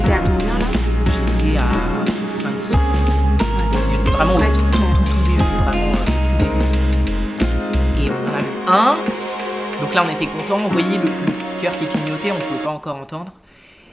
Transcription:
0.00 1.02 F#3 medium
0.00 8.08 G#3 medium
0.00 1.03 F4 medium
0.00 8.08 G#4 medium
0.06 0.70 D#1 loud
0.06 1.03 C#4 medium
0.06 1.04 D#4 medium
0.06 kick loud
0.06 ride medium
0.11 1.05 F4 loud
0.25 kick medium
0.40 ride medium
0.61 snare medium
0.73 1.71 A#1 medium
0.73 snare loud
0.73 ride medium
1.06 1.69 F#3 medium
1.06 1.70 C#4 medium
1.06 1.71 D#4 medium
1.06 1.71 G#4 medium
1.06 kick medium
1.06 ride medium
1.27 snare soft
1.39 ride medium
1.59 ride soft
1.70 1.90 D#1 medium
1.70 2.69 F#3 medium
1.70 2.70 C#4 medium
1.70 ride medium
1.75 2.71 D#4 medium
1.75 2.72 F4 medium
2.06 snare loud
2.06 ride medium
2.40 ride medium
2.70 3.37 C#2 loud
2.70 3.68 A#3 medium
2.70 3.70 C4 medium
2.70 3.36 G#4 loud
2.70 kick loud
2.70 ride medium
2.75 3.71 C#4 medium
2.75 3.72 G#4 medium
2.94 snare soft
3.07 snare soft
3.07 ride medium
3.39 4.38 G#1 medium
3.39 4.07 A#4 loud
3.39 snare loud
3.39 ride medium
3.59 ride soft
3.72 4.36 A#3 medium
3.72 4.37 C4 medium
3.72 4.37 C#4 medium
3.72 4.38 C5 medium
3.72 snare soft
3.72 ride medium
4.06 4.73 C#5 loud
4.06 kick loud
4.06 ride medium
4.38 5.37 C#2 medium
4.38 5.35 G#3 medium
4.38 5.36 A#3 medium
4.38 ride medium
4.42 5.38 C#4 medium
4.42 5.39 G#4 medium
4.59 ride soft
4.73 5.36 C5 loud
4.73 snare loud
4.73 ride medium
4.92 kick loud
5.06 open hi-hat medium
5.25 ride soft
5.36 6.04 F1 loud
5.36 6.35 G#3 medium
5.36 6.36 C4 medium
5.36 kick loud
5.36 ride medium
5.40 6.37 D#4 medium
5.40 6.38 F4 loud
5.40 5.71 G#4 loud
5.59 kick medium
5.73 6.05 F4 medium
5.73 ride medium
5.94 snare medium
6.06 7.04 C2 medium
6.06 7.69 D#4 medium
6.06 snare loud
6.06 ride medium
6.38 7.03 G#3 medium
6.38 7.03 C4 medium
6.38 7.04 D#4 medium
6.38 7.04 A#4 medium
6.38 kick medium
6.38 ride medium
6.61 snare soft
6.73 ride medium
6.93 ride soft
7.07 7.24 F1 medium
7.07 ride medium
7.38 7.57 A#1 loud
7.38 8.02 G#3 medium
7.38 8.03 C4 medium
7.38 8.04 D#4 medium
7.38 8.04 F4 medium
7.38 snare loud
7.38 ride medium
7.73 7.90 C2 medium
7.73 ride medium
7.93 8.05 A#1 medium
8.03 10.68 G#3 medium
8.03 10.71 G#3 medium
8.03 10.70 A#3 medium
8.03 10.71 F#4 medium
8.03 10.71 A#4 medium
8.03 10.71 C5 medium
8.03 ride medium
8.08 10.71 C4 medium
8.08 10.72 F#4 medium
8.27 snare soft
8.39 snare soft
8.39 ride medium
8.73 ride medium
8.92 ride soft
9.06 snare soft
9.06 ride medium
9.39 ride medium
9.73 ride medium
9.92 ride soft
10.06 ride medium
10.39 open hi-hat medium
10.59 ride soft
10.71 12.67 F#3 medium
10.71 12.67 C#4 medium
10.71 12.67 D#4 medium
10.71 12.67 C#5 medium
10.71 12.67 F5 medium
10.71 ride medium
10.75 12.67 D#4 medium
10.75 12.67 F4 medium
11.07 ride medium
11.27 snare medium
11.40 ride medium
11.73 ride medium
11.94 snare soft
12.07 ride medium
12.26 ride soft
12.40 ride medium

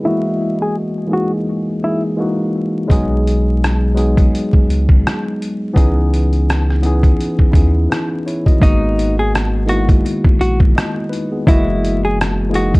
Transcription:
0.00 1.01 E3 medium
0.00 0.23 B3 soft
0.00 0.23 G#4 medium
0.04 1.01 G#3 medium
0.04 1.02 A#3 medium
0.04 0.57 E4 medium
0.04 1.03 F#4 loud
0.04 1.02 D#5 medium
0.62 0.75 G#4 medium
1.07 1.74 E3 medium
1.07 1.74 G#3 medium
1.07 1.75 A#3 medium
1.07 1.75 D#4 medium
1.11 1.31 F#4 medium
1.11 1.76 G#4 medium
1.83 2.15 E3 medium
1.83 2.16 G#3 soft
1.83 2.17 A#3 medium
1.83 2.18 D#4 medium
1.83 2.02 E4 medium
1.83 2.20 G#4 medium
2.16 2.82 E3 medium
2.16 2.82 G#3 medium
2.16 2.83 A#3 medium
2.16 2.83 D#4 medium
2.20 2.84 F#4 medium
2.87 4.29 B1 loud
2.87 3.86 F#3 loud
2.87 3.86 G#3 loud
2.87 3.87 B3 medium
2.87 3.87 D#4 medium
2.87 kick loud
2.87 closed hi-hat medium
2.92 3.88 G#4 loud
3.27 closed hi-hat medium
3.64 cross-stick medium
3.64 closed hi-hat medium
3.94 5.25 F#3 medium
3.94 5.25 G#3 medium
3.94 5.26 B3 medium
3.94 5.26 D#4 medium
3.94 closed hi-hat medium
3.99 5.27 G#4 medium
4.17 kick medium
4.17 closed hi-hat soft
4.35 closed hi-hat medium
4.53 4.60 C#2 soft
4.53 kick medium
4.69 5.03 C#2 medium
4.69 closed hi-hat medium
4.89 kick medium
5.07 cross-stick loud
5.07 closed hi-hat medium
5.42 closed hi-hat medium
5.73 7.15 C#2 loud
5.73 6.71 E3 loud
5.73 6.72 B3 loud
5.73 6.73 C#4 loud
5.73 6.73 D#4 loud
5.73 kick loud
5.77 6.73 G#4 loud
5.77 closed hi-hat medium
6.14 closed hi-hat medium
6.33 closed hi-hat soft
6.50 cross-stick loud
6.50 closed hi-hat medium
6.70 cross-stick soft
6.82 7.47 E3 medium
6.82 7.47 B3 medium
6.82 7.48 C#4 medium
6.82 7.48 D#4 medium
6.82 closed hi-hat medium
6.86 7.49 G#4 loud
7.03 kick medium
7.03 closed hi-hat soft
7.21 closed hi-hat medium
7.39 7.45 D#2 soft
7.39 kick medium
7.52 7.88 D#2 medium
7.52 8.50 B3 medium
7.52 8.51 C#4 medium
7.52 7.89 D#4 medium
7.52 8.26 E4 medium
7.52 kick loud
7.52 closed hi-hat medium
7.56 7.91 G#4 medium
7.90 8.24 D#4 soft
7.90 8.24 B4 medium
7.90 cross-stick loud
7.90 closed hi-hat medium
8.26 8.46 E4 medium
8.26 8.45 C#5 medium
8.26 closed hi-hat medium
8.46 8.62 F#4 medium
8.46 8.80 D#5 medium
8.46 kick medium
8.46 closed hi-hat soft
8.59 10.00 G#1 loud
8.59 9.57 D#3 medium
8.59 9.57 G#3 medium
8.59 9.58 A#3 medium
8.59 9.58 B3 medium
8.59 9.15 D#4 loud
8.59 kick loud
8.63 9.59 F#4 loud
8.63 closed hi-hat medium
8.99 closed hi-hat medium
9.19 9.32 G#4 medium
9.35 cross-stick loud
9.35 closed hi-hat medium
9.66 10.96 D#3 medium
9.66 10.97 G#3 medium
9.66 10.75 A#3 medium
9.66 10.76 B3 medium
9.66 9.87 F#4 medium
9.66 closed hi-hat medium
9.70 9.77 E4 medium
9.77 10.76 F#4 medium
9.89 kick medium
9.89 closed hi-hat soft
10.06 closed hi-hat medium
10.24 10.31 A#1 soft
10.24 kick loud
10.41 10.74 A#1 medium
10.41 10.59 F#4 medium
10.41 closed hi-hat medium
10.60 kick medium
10.76 11.10 F#4 soft
10.76 11.10 D#5 medium
10.76 cross-stick loud
10.76 closed hi-hat medium
11.09 11.30 D#4 medium
11.09 11.30 B4 medium
11.09 closed hi-hat medium
11.32 11.66 B3 medium
11.32 11.66 G#4 medium
11.46 12.79 F#1 loud
11.46 12.43 E3 medium
11.46 12.44 G#3 loud
11.46 12.45 A#3 medium
11.46 12.01 E4 loud
11.46 12.45 F#4 loud
11.46 12.45 D#5 medium
11.46 kick loud
11.46 closed hi-hat medium
11.85 closed hi-hat medium
12.05 12.18 G#4 medium
12.21 cross-stick loud
12.21 closed hi-hat medium
12.49 12.79 E3 medium
12.49 12.79 G#3 medium
12.49 12.79 A#3 medium
12.49 12.79 D#4 medium
12.53 12.73 F#4 medium
12.53 12.79 G#4 medium
12.53 closed hi-hat medium
12.74 kick loud
12.74 closed hi-hat soft

